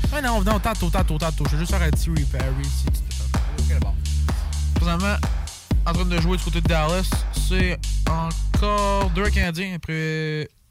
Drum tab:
HH |-o-o-o-o|-o-o-o-o|-o-o-o-o|-o-o-o-o|
CP |--x-x-x-|--x---x-|--x-x-x-|--x---x-|
BD |o-o-o-o-|ooo-o-o-|o-o-o-o-|ooo-o-o-|

HH |-o-o-o-o|
CP |--x-x-x-|
BD |o-o-o-o-|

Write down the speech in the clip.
Ouais, non, non, tantôt, tantôt, tantôt. Je vais juste faire un petit repair, si cette affaire-là. Ok, d'abord. Présentement, en train de jouer du côté de Dallas, c'est encore deux Canadiens après.